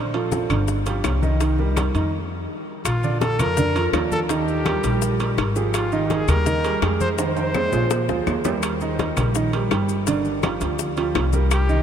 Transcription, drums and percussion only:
0.14 high conga soft
0.14 high timbale medium
0.32 high bongo medium
0.32 high conga medium
0.32 maracas medium
0.50 high conga soft
0.50 high timbale medium
0.50 claves medium
0.50 maracas soft
0.68 high bongo medium
0.68 high conga soft
0.68 maracas medium
0.86 high conga soft
0.86 high timbale medium
0.86 maracas medium
1.04 high bongo medium
1.04 low bongo medium
1.04 high conga soft
1.04 high timbale medium
1.04 low timbale medium
1.04 claves medium
1.04 maracas medium
1.23 high conga medium
1.23 maracas soft
1.40 high bongo medium
1.40 high timbale medium
1.40 maracas medium
1.58 high bongo soft
1.58 high conga soft
1.76 high bongo medium
1.76 high conga medium
1.76 high timbale medium
1.76 claves medium
1.76 maracas medium
1.95 high conga soft
1.95 high timbale medium
1.95 maracas soft
2.85 high bongo medium
2.85 high conga soft
2.85 high timbale medium
2.85 claves medium
2.85 maracas medium
3.03 high conga soft
3.03 maracas soft
3.21 high bongo medium
3.21 high conga medium
3.21 high timbale medium
3.21 maracas soft
3.39 high conga soft
3.39 low conga medium
3.39 high timbale medium
3.39 claves medium
3.39 maracas medium
3.57 high bongo medium
3.57 high conga soft
3.57 low conga medium
3.57 maracas medium
3.76 high conga soft
3.76 high timbale medium
3.76 maracas soft
3.93 high bongo medium
3.93 low bongo medium
3.93 high conga soft
3.93 high timbale medium
3.93 low timbale medium
3.93 claves medium
3.93 maracas soft
4.12 high conga medium
4.12 maracas medium
4.29 high bongo medium
4.29 high conga soft
4.29 high timbale medium
4.29 maracas medium
4.48 high conga soft
4.48 maracas soft
4.66 high bongo medium
4.66 high conga medium
4.66 high timbale medium
4.66 claves medium
4.66 maracas soft
4.84 high bongo soft
4.84 high conga soft
4.84 high timbale medium
4.84 maracas medium
5.02 high bongo medium
5.02 high conga soft
5.02 maracas medium
5.20 high bongo soft
5.20 high conga soft
5.20 high timbale medium
5.20 maracas soft
5.38 high bongo medium
5.38 low bongo medium
5.38 high conga soft
5.38 high timbale medium
5.38 claves medium
5.38 maracas soft
5.56 high bongo soft
5.56 maracas medium
5.74 high bongo medium
5.74 high conga soft
5.74 high timbale medium
5.74 claves medium
5.74 maracas medium
5.92 high conga soft
5.92 maracas soft
6.10 high bongo medium
6.10 high conga medium
6.10 high timbale medium
6.10 maracas soft
6.28 high conga soft
6.28 low conga medium
6.28 high timbale medium
6.28 claves medium
6.28 maracas medium
6.46 high bongo medium
6.46 high conga soft
6.46 low conga medium
6.46 maracas medium
6.64 high conga soft
6.64 high timbale medium
6.64 maracas soft
6.82 high bongo medium
6.82 low bongo medium
6.82 high conga soft
6.82 high timbale medium
6.82 claves medium
6.82 maracas soft
7.01 high conga medium
7.01 maracas medium
7.18 high bongo medium
7.18 high conga soft
7.18 high timbale medium
7.18 maracas medium
7.37 high conga soft
7.37 high timbale medium
7.37 maracas soft
7.54 high bongo medium
7.54 high conga medium
7.54 low timbale medium
7.54 claves medium
7.54 maracas soft
7.72 high bongo soft
7.72 high conga soft
7.72 low timbale medium
7.72 maracas medium
7.90 high bongo medium
7.90 high conga soft
7.90 low timbale medium
7.90 maracas medium
8.09 high bongo loud
8.09 high conga soft
8.09 maracas soft
8.27 low bongo medium
8.27 high conga soft
8.27 low timbale medium
8.27 claves medium
8.27 maracas soft
8.44 low bongo medium
8.44 high conga medium
8.44 low timbale loud
8.44 maracas medium
8.63 high bongo medium
8.63 high conga soft
8.63 high timbale medium
8.63 claves medium
8.63 maracas medium
8.81 high conga soft
8.81 maracas soft
8.99 high bongo medium
8.99 high conga medium
8.99 high timbale medium
8.99 maracas soft
9.17 high conga soft
9.17 low conga medium
9.17 high timbale medium
9.17 claves medium
9.17 maracas medium
9.35 high bongo medium
9.35 high conga soft
9.35 maracas medium
9.53 high conga soft
9.53 high timbale medium
9.53 maracas soft
9.71 high bongo medium
9.71 low bongo medium
9.71 high conga soft
9.71 high timbale medium
9.71 claves medium
9.71 maracas soft
9.89 maracas medium
10.07 high bongo medium
10.07 high conga soft
10.07 high timbale medium
10.07 maracas medium
10.25 high conga soft
10.25 maracas soft
10.43 high bongo medium
10.43 high conga medium
10.43 high timbale medium
10.43 claves medium
10.43 maracas soft
10.61 high bongo soft
10.61 high conga soft
10.61 high timbale medium
10.61 maracas medium
10.79 high bongo medium
10.79 high conga soft
10.79 maracas medium
10.97 high bongo soft
10.97 high conga soft
10.97 high timbale medium
10.97 maracas soft
11.15 high bongo medium
11.15 low bongo medium
11.15 high conga soft
11.15 high timbale medium
11.15 low timbale medium
11.15 claves medium
11.15 maracas soft
11.33 high bongo soft
11.33 high conga medium
11.33 maracas medium
11.51 high bongo medium
11.51 high conga soft
11.51 high timbale medium
11.51 claves medium
11.51 maracas medium
11.69 high conga soft
11.69 maracas soft

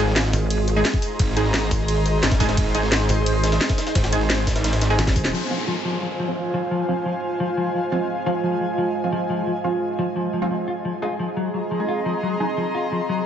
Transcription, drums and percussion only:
0.07 snare medium
0.16 snare loud
0.16 closed hi-hat medium
0.16 ride medium
0.25 snare soft
0.33 closed hi-hat medium
0.33 open hi-hat medium
0.50 closed hi-hat medium
0.50 ride medium
0.68 closed hi-hat medium
0.85 snare loud
0.85 closed hi-hat medium
0.85 ride medium
0.94 kick loud
1.02 closed hi-hat medium
1.02 open hi-hat medium
1.19 kick loud
1.19 closed hi-hat medium
1.19 ride medium
1.37 closed hi-hat medium
1.45 snare medium
1.54 snare loud
1.54 closed hi-hat medium
1.54 ride medium
1.63 snare soft
1.71 kick medium
1.71 closed hi-hat medium
1.71 open hi-hat medium
1.80 snare soft
1.88 closed hi-hat medium
1.88 ride medium
2.06 closed hi-hat medium
2.06 open hi-hat medium
2.23 snare loud
2.23 closed hi-hat medium
2.23 ride medium
2.32 kick loud
2.32 snare loud
2.32 closed hi-hat medium
2.40 kick loud
2.40 snare loud
2.40 closed hi-hat medium
2.40 open hi-hat medium
2.49 snare loud
2.49 closed hi-hat medium
2.57 kick loud
2.57 closed hi-hat medium
2.57 ride medium
2.66 snare medium
2.75 closed hi-hat medium
2.83 snare medium
2.92 snare loud
2.92 closed hi-hat medium
2.92 ride medium
3.09 closed hi-hat medium
3.09 open hi-hat medium
3.26 closed hi-hat medium
3.26 ride medium
3.44 snare loud
3.44 closed hi-hat medium
3.52 snare loud
3.52 closed hi-hat medium
3.61 snare loud
3.61 closed hi-hat medium
3.61 ride medium
3.69 kick loud
3.69 snare loud
3.69 closed hi-hat medium
3.78 snare loud
3.78 closed hi-hat medium
3.78 open hi-hat medium
3.87 snare loud
3.87 closed hi-hat medium
3.95 kick loud
3.95 snare loud
3.95 closed hi-hat medium
3.95 ride medium
4.04 snare loud
4.04 closed hi-hat medium
4.13 closed hi-hat loud
4.13 closed hi-hat medium
4.21 snare medium
4.30 snare loud
4.30 closed hi-hat medium
4.30 ride medium
4.38 snare soft
4.47 kick medium
4.47 snare loud
4.47 closed hi-hat medium
4.47 open hi-hat medium
4.56 snare loud
4.56 closed hi-hat medium
4.64 snare loud
4.64 closed hi-hat medium
4.64 ride medium
4.73 snare loud
4.73 closed hi-hat medium
4.81 snare loud
4.81 closed hi-hat loud
4.81 closed hi-hat medium
4.90 snare soft
4.99 snare medium
4.99 closed hi-hat medium
4.99 ride medium
5.07 kick loud
5.07 snare medium
5.07 snare loud
5.07 closed hi-hat medium
5.16 kick loud
5.16 snare soft
5.16 open hi-hat medium
5.25 snare medium
5.25 closed hi-hat medium

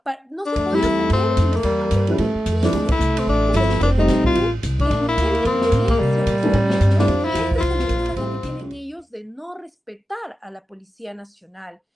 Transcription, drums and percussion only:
0.56 kick soft
0.56 ride soft
0.82 kick soft
0.82 hi-hat pedal soft
0.82 ride medium
1.10 kick soft
1.10 ride medium
1.37 kick soft
1.37 hi-hat pedal medium
1.37 ride medium
1.53 ride soft
1.63 kick soft
1.63 ride medium
1.91 kick soft
1.91 hi-hat pedal medium
1.91 ride medium
2.07 ride soft
2.18 kick soft
2.18 ride soft
2.46 kick soft
2.46 hi-hat pedal soft
2.46 ride soft
2.63 snare soft
2.63 ride soft
2.73 kick soft
2.73 ride medium
2.89 kick medium
2.89 ride medium
3.00 hi-hat pedal medium
3.17 ride medium
3.27 kick soft
3.54 kick soft
3.54 hi-hat pedal medium
3.54 ride medium
3.70 snare soft
3.81 kick soft
3.81 ride medium
4.08 kick soft
4.08 snare soft
4.08 hi-hat pedal medium
4.08 ride medium
4.24 kick soft
4.35 kick soft
4.35 ride medium
4.63 kick soft
4.63 hi-hat pedal soft
4.63 ride medium
4.79 kick medium
4.79 ride soft
4.90 kick soft
4.90 ride medium
5.18 kick soft
5.18 hi-hat pedal soft
5.18 ride medium
5.35 ride soft
5.45 kick soft
5.45 ride medium
5.61 snare soft
5.72 kick soft
5.72 hi-hat pedal soft
5.72 ride medium
5.88 kick medium
5.88 ride medium
6.26 kick soft
6.26 hi-hat pedal soft
6.26 ride medium
6.43 ride soft
6.53 kick soft
6.53 ride soft
6.70 snare soft
6.81 kick soft
6.81 hi-hat pedal soft
6.81 ride soft
6.90 snare soft
6.99 snare soft
7.08 kick soft
7.08 ride medium
7.35 kick soft
7.35 hi-hat pedal soft
7.35 ride medium
7.51 kick soft
7.62 kick soft
7.62 ride medium
7.79 snare soft
7.89 kick soft
7.89 hi-hat pedal medium
7.89 ride medium
8.06 ride soft
8.16 kick soft
8.16 ride medium
8.43 kick soft
8.43 hi-hat pedal soft
8.43 ride medium
8.59 ride soft
8.70 kick soft
8.70 ride medium
8.98 snare soft
8.98 hi-hat pedal soft
9.14 snare medium

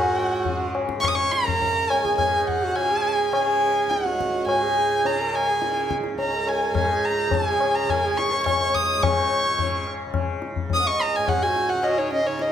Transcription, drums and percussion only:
0.45 tabla tin medium
0.45 tabla ge medium
0.75 tabla na medium
0.89 tabla ke medium
1.03 tabla na medium
1.03 tabla ge medium
1.32 tabla te medium
1.48 tabla ge medium
1.61 tabla tin medium
1.61 tabla ge medium
1.90 tabla na medium
2.05 tabla ke medium
2.18 tabla na medium
2.18 tabla ge medium
2.48 tabla ge medium
2.76 tabla na medium
3.33 tabla na medium
3.91 tabla te medium
4.06 tabla te medium
4.21 tabla ke medium
4.34 tabla te medium
4.49 tabla na medium
5.05 tabla tin medium
5.34 tabla na medium
5.62 tabla te medium
5.77 tabla te medium
5.91 tabla ke medium
6.04 tabla te medium
6.19 tabla tin medium
6.47 tabla na medium
6.75 tabla na medium
6.75 tabla ge medium
7.31 tabla tin medium
7.31 tabla ge medium
7.60 tabla na medium
7.90 tabla na medium
7.90 tabla ge medium
8.19 tabla te medium
8.46 tabla na medium
8.46 tabla ge medium
8.75 tabla ge medium
9.03 tabla na medium
9.03 tabla ge medium
9.59 tabla tin medium
9.59 tabla ge medium
9.87 tabla na medium
10.14 tabla na medium
10.14 tabla ge medium
10.42 tabla te medium
10.56 tabla ge medium
10.70 tabla tin medium
10.70 tabla ge medium
10.99 tabla na medium
11.28 tabla na medium
11.28 tabla ge medium
11.56 tabla te medium
11.83 tabla na medium
12.12 tabla na medium
12.39 tabla te medium

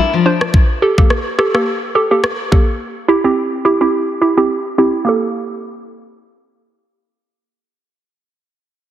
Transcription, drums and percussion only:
0.41 cross-stick medium
0.54 kick loud
0.98 kick medium
1.10 cross-stick medium
1.39 cross-stick medium
1.55 cross-stick medium
2.24 cross-stick loud
2.52 kick medium

